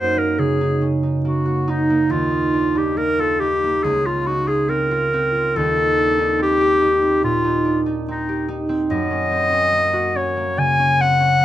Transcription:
Already playing: F#2 A#3 D#4 F#4 C5
0.16 A#3 A#4
0.38 C#3 G#4
0.61 D#4
0.81 C#4
1.03 D#4
1.25 A#3 F#4
1.46 F#4
1.68 D#4
1.90 A#3
2.10 D#2 F4
2.31 D#4
2.54 D4
2.75 D#4 G4
2.97 A#3 A#4
3.19 F4 A4
3.40 D#4 G4
3.64 A#3
3.83 C#2 G#4
4.06 F4
4.26 D#4 F#4
4.47 F4 G#4
4.69 C4 A#4
4.91 F4
5.13 C4
5.35 F4
5.56 D#2 A4
5.77 D#4
5.98 D4
6.19 D#4
6.39 C4 G4
6.61 G4
6.81 D#4
7.02 C4
7.23 A#2 F4
7.45 D#4
7.65 D4
7.86 D#4
8.08 C4 D#4
8.29 G4
8.48 D#4
8.69 C4
8.90 F#2 D#5
9.11 C#4
9.31 C4
9.52 C#4
9.72 A#3
9.93 F#4
10.15 C#4 C#5
10.37 A#3
10.57 C#3 G#5
10.79 C#4
11.00 C4 F#5
11.20 C#4
11.40 A#3

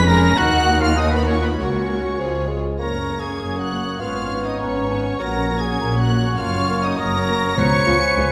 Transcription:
Already playing: F1 F2 G#3 C#4
0.07 G#3 C#4 G#4 A#4 C#5 A#5 A#6
0.37 D#2 A#3 D#4 F#4 A#4 F#5 F#6
0.80 F4 F5 F6
0.96 A#3 D#4 F#4 A#4 D#5 D#6
1.10 B3 B4
1.15 B5
1.26 C#4 F4 C#5 C#6
1.41 B3 B4 B5
1.56 C#2 A#3 C#4 F#4 A#4 C#5 C#6
2.18 C#2 F3 G#3 F4 G#4 C#5
2.48 G#3
2.79 F#1 F#2 A#3 C#4 A#4 C#5 A#5 C#6 A#6
2.95 C#4 A#4
3.10 A#3 C#5
3.20 G#4 G#5 G#6
3.26 C#4 A#4
3.39 F#1 F#2 A#3 C#5 D#6
3.56 C#4 F#4 A#4 F#5
3.61 F#6
3.71 A#3 C#5
3.86 C#4 A#4
3.99 G#1 G#2 B3 F4 B4 F5 C#6 F6
4.17 C#4 C#5
4.32 B3 B4
4.45 C#4 D#4 C#5 D#5 D#6
4.59 G#1 G#2 B3 C#4 B4 C#5 A#5 C#6
4.76 C#4 C#5
4.90 B3 B4 G#5
5.05 C#4 C#5
5.19 A#1 A#2 F#3 A#3 C#4 A#4 C#5 F#5 A#5 A#6
5.36 C#4 C#5
5.50 A#3 A#4
5.59 G#4 G#5 G#6
5.65 C#4 C#5
5.80 A#1 A#2 A#3 A#4 A#5
5.95 C#4 C#5
5.99 F#4 F#5 F#6
6.09 A#3 A#4 C#6
6.25 C#4 C#5
6.38 F#1 F#2 A#3 F4 A#4 F5 F6
6.54 C#4 C#5
6.69 A#3 A#4
6.83 C#4 D#4 C#5 D#5 D#6
6.98 F#1 F#2 A#3 A#4 A#5 D#6 A#6
7.13 C#4 C#5
7.27 A#3 A#4 C#6
7.42 C#4 C#5
7.57 C#2 C#3 F3 B3 F4 B4 C#5 A#5 C#6 C#7
7.86 C#2 B3 F4 G#5
8.17 C#2 B3 F4

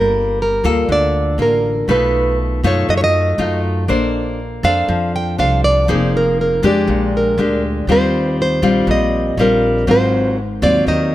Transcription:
Already playing: G1 G3 A#3 F4 A#4
0.42 A#4
0.64 D2 A#3 F4 A4
0.88 D2 D3 D5
1.38 A1 A#3 F4
1.42 A#4
1.88 B1 B2 A3 D#4 F4 B4
2.63 F#2 A3 D#4 F4 C#5
2.89 F#2 F#3 D#5
2.98 C#5
3.04 D#5
3.38 F#2 A3 D#4 F4
3.88 A#1 A#3 D4 A4 C5
4.63 F2 D4 A4 C5 F5
4.88 F2 F3
5.16 G5
5.38 C2 D4 A4 C5 F5
5.64 D5
5.88 F1 F3 A#3 D#4 G#4 C5
6.17 A#4
6.41 A#4
6.63 F2 G#3 D4 G4
6.67 D5
6.87 A#1 A#2
7.17 A#4
7.38 D2 G#3 D4 G4
7.87 D#2 D#3 G3 C4 F4
7.92 C5
8.42 C5
8.62 A#1 G3 C4 F4
8.87 A#1 A#2 D#5
9.37 A#1 G3 C4 F4 A#4
9.87 G#1 G#2 F#3 C4 F4 C5
10.62 D#2 F#3 C4 F4 D5
10.87 D#2 D#3 D#5

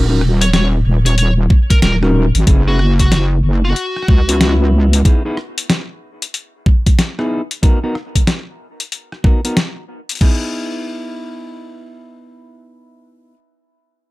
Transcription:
Already playing: D#1
0.09 C#4 D#4 F#4 A#4
0.21 cross-stick
0.41 C#5, closed hi-hat
0.53 C#5, snare, closed hi-hat
0.86 D#1
1.06 C#5, closed hi-hat
1.18 C#5, closed hi-hat
1.50 kick
1.70 A#4, kick, closed hi-hat
1.82 D#1 A#4, snare, closed hi-hat
2.03 C#4 D#4 F#4 A#4, cross-stick
2.35 G#1, closed hi-hat
2.47 F#1 B3 C#4 E4 G#4, kick, closed hi-hat
2.67 B3 C#4 E4 F#4 G#4
2.79 cross-stick
2.99 F#4, kick, closed hi-hat
3.12 snare, closed hi-hat
3.44 F#1
3.65 F#4
3.76 closed hi-hat
3.96 cross-stick
4.03 cross-stick
4.08 C#2, kick, cross-stick
4.19 cross-stick
4.29 B3 C#4 E4 F#4, closed hi-hat
4.41 snare, closed hi-hat
4.93 closed hi-hat
5.05 B3 D#4 E4 G#4, kick, closed hi-hat
5.25 B3 D#4 E4 G#4
5.37 cross-stick
5.58 closed hi-hat
5.70 snare, closed hi-hat
6.22 closed hi-hat
6.34 closed hi-hat
6.66 kick
6.86 kick, closed hi-hat
6.99 snare, closed hi-hat
7.19 B3 D#4 E4 G#4, cross-stick
7.51 closed hi-hat
7.63 B3 D#4 F#4 A#4, kick, closed hi-hat
7.83 B3 D#4 F#4 A#4
7.95 cross-stick
8.15 kick, closed hi-hat
8.27 snare, closed hi-hat
8.80 closed hi-hat
8.92 closed hi-hat
9.12 cross-stick
9.24 B3 D#4 F#4 A#4, kick, cross-stick
9.45 B3 D#4 F#4 A#4, closed hi-hat
9.57 snare, closed hi-hat
10.09 closed hi-hat
10.11 closed hi-hat
10.15 closed hi-hat
10.17 closed hi-hat
10.19 B3 D#4 E4 G#4, kick, closed hi-hat, crash

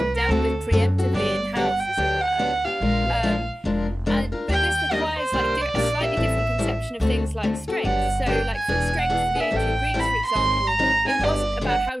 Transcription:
Already playing: C2 B4
0.16 A#4
0.29 D2 D3 A3 C4 F#4 A4
0.71 F#2 D3 A3 C4 F#4 A4
0.98 C4 F#4 A4
1.13 G1 D3 F#3 B3 D4 G4 D5
1.55 D3 F#3 B3 D4 G4 F#5
1.80 G5
1.98 D2 D3 F#3 B3 D4 G4
2.21 F#5
2.39 D3 F#3 B3 D4 G4
2.64 B3 D4 G4 F5
2.81 A#1 F3 G#3 D4 F4 A#4
3.23 F3 G#3 D4 F4 A#4
3.64 F1 F3 G#3 D4 F4 A#4
4.06 F3 G#3 D4 F4 A#4
4.32 D4 F4 A#4
4.48 D#2 D#3 G3 A#3 D4 G4
4.53 G5
4.91 D#3 G3 A#3 D4 G4 D#5
5.18 C5
5.32 C2 D#3 G3 A#3 D4 G4
5.61 D5
5.74 A#1 D#3 G3 A#3 D4 G4
6.00 A#3 D4 G4 E5
6.17 A1 E3 G3 C4 E4 A4
6.58 E3 G3 C4 E4 A4
7.00 D2 D3 A3 C4 F#4 A4
7.43 D3 A3 C4 F#4 A4
7.68 C4 F#4 A4
7.84 G1 D3 F#3 B3 D4 G4 F#5
8.26 D3 F#3 B3 D4 G4 G5
8.55 G#5
8.68 E1 E3 B3 D4 G#4
8.98 F#5
9.09 E3 B3 D4 G#4
9.35 B3 D4 G#4
9.40 E5
9.51 A1 E3 G3 C4 E4 A4
9.56 G5
9.94 E3 G3 C4 E4 A4
9.99 B5
10.25 C6
10.35 G#1 D#3 F#3 C4 D#4 G#4
10.67 A#5
10.79 D#3 F#3 C4 D#4 G#4
11.05 C4 D#4 G#4 G#5
11.19 G1 D3 F#3 B3 D4 G4
11.23 D5
11.61 D3 F#3 B3 D4 G4
11.67 F#5

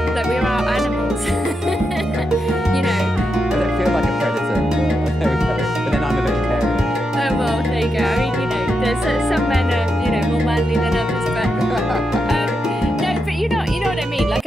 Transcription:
Already playing: D#2 A#4 D#5
0.06 muted nylon-string guitar stroke, high bongo, high conga, low conga, claves
0.24 A#3 D#4 F#4, high bongo, high conga, low conga
0.41 A#1 D#3 A#3 D#4 F#4 D5, high bongo, low bongo, high conga, claves
0.58 D5 D#5, high bongo, high conga
0.76 F3 G#3 D4 F4 D5, high bongo
0.93 A#4, high bongo, high conga, claves
1.10 G#4, high bongo, high conga
1.27 F2 G#3 D4 F4, high conga
1.45 F4, muted nylon-string guitar stroke, high bongo, high conga, claves
1.62 G#3 D4 F4 G#4, high bongo, high conga
1.79 D#2 F3 G#3 D4 F4, high bongo, low bongo, high conga
1.96 D#5, high bongo, high conga
2.14 D#3 A#3 D#4 F#4, cowbell, claves
2.31 A#3 D#4 F#4 A#4, cowbell, high conga
2.48 D#3 A#3 D#4 F#4 A#4, cowbell, high conga
2.65 F#2 F#4, high conga
2.82 A#4, muted nylon-string guitar stroke, cowbell, high conga, low conga, claves
2.99 A#3 D#4 F#4, high conga
3.16 A#1 D#3 A#3 D#4 F#4, cowbell, high conga, claves
3.33 A#3 D#4 F4 F#4, high conga
3.51 F3 G#3 D4 F4 G#4, cowbell
3.68 G#3 D4 F4, high conga, claves
3.85 F3 G#3 D4 F4 A#4, cowbell, high conga
4.03 A#2 G#4, cowbell, high conga
4.20 D4, muted nylon-string guitar stroke, cowbell, high conga, claves
4.37 G#3 D4 F4 G#4, high conga
4.54 D#2 F3 G#3 D4 F4, cowbell, high conga
4.71 G#3 D4 D#4 F4, cowbell
4.89 D#3 A#3 D#4 F#4, cowbell, high conga, claves
5.06 A#3 D#4 F#4 A#4, cowbell, high conga
5.23 D#3 A#3 D#4 F#4 A#4, cowbell, high conga
5.40 A#1 F#4
5.58 A#4, muted nylon-string guitar stroke, cowbell, high conga, low conga, claves
5.75 A#3 D#4 F#4, high conga
5.92 A#1 D#3 A#3 D#4 F#4, cowbell, high conga, claves
6.09 A#3 D#4 F4 F#4, high conga
6.26 F3 G#3 D4 F4 G#4, cowbell, high conga
6.44 G#3 D4 F4, high conga, claves
6.61 F3 G#3 D4 F4 A#4, cowbell, high conga
6.79 A#2 G#4, cowbell
6.95 D4, muted nylon-string guitar stroke, cowbell, high conga, claves
7.12 G#3 D4 F4 G#4, high conga
7.30 D#2 F3 G#3 D4 F4, cowbell, high conga
7.47 G#3 D4 D#4 F4, cowbell
7.64 D#3 A#3 D#4 F#4, cowbell, high conga, claves
7.81 A#3 D#4 F#4 A#4, cowbell, high conga
7.99 D#3 A#3 D#4 F#4 A#4, cowbell, high conga
8.16 A#1 F#4, high conga
8.27 B4
8.33 A#4, muted nylon-string guitar stroke, cowbell, high conga, low conga, claves
8.50 A#3 D#4 F#4, high conga
8.67 A#1 D#3 A#3 D#4 F#4, cowbell, high conga, claves
8.85 A#3 D#4 F4 F#4, high conga
9.02 F3 G#3 D4 F4 G#4, cowbell, high conga
9.18 G#3 D4 F4, high conga, claves
9.36 F3 G#3 D4 F4 A#4, cowbell, high conga
9.54 F2 G#4, cowbell
9.70 D4, muted nylon-string guitar stroke, cowbell, high conga, claves
9.88 G#3 D4 F4 G#4, high conga
10.05 D#2 F3 G#3 D4 F4, cowbell, high conga
10.22 G#3 D4 D#4 F4, cowbell
10.39 D#3 A#3 D#4 F#4, cowbell, high conga, claves
10.57 A#3 D#4 F#4 A#4, cowbell, high conga
10.74 D#3 A#3 D#4 F#4 A#4, cowbell, high conga
10.91 A#1 F#4, high conga
11.09 A#4, muted nylon-string guitar stroke, cowbell, high conga, low conga, claves
11.25 A#3 D#4 F#4, high conga, low conga
11.43 A#1 D#3 A#3 D#4 F#4, cowbell, high conga, claves
11.60 A#3 D#4 F4 F#4, high conga
11.77 F3 G#3 D4 F4 G#4, cowbell, high bongo, high conga
11.95 G#3 D4 F4, high bongo, high conga, claves
12.12 F3 G#3 D4 F4 A#4, cowbell, high bongo, high conga
12.30 A#2 G#4, cowbell, low bongo, high conga
12.47 D4, muted nylon-string guitar stroke, cowbell, high conga, claves
12.64 G#3 D4 F4 G#4, low bongo, high conga
12.81 D#2 F3 G#3 D4 F4, cowbell, high conga
12.98 G#3 D4 D#4 F4, cowbell, low bongo, high conga
13.16 high bongo, high conga, claves
13.34 high bongo, high conga
13.51 high bongo, high conga
13.67 A#1 B4, high conga
13.85 A#4, high bongo, high conga, low conga, claves
14.02 B4, high bongo, high conga
14.19 A#1 D5, high bongo, low bongo, high conga, claves
14.36 D#5, high bongo, high conga

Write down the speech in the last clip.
Like we are animals. you know, I don't feel like a predator, but uh, there we go. But then I'm a vegetarian. Oh well, there you go. I mean, you know, there's uh, some men are you know more manly than others, but um, no, but you know, you know what I mean. Like